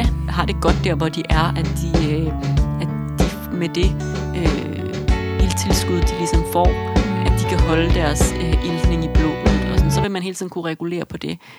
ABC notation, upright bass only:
X:1
M:4/4
L:1/16
Q:1/4=96
K:Bdor
V:1 name="Upright bass" clef=bass
C,,4 C,,2 z2 C,,4 C,,3 C,, | D,,4 D,,2 z2 D,,4 F,,3 D,, | F,,4 F,,2 z2 F,,4 A,,3 F,, | B,,,4 B,,,2 z2 B,,,4 B,,,2 C,,2 |]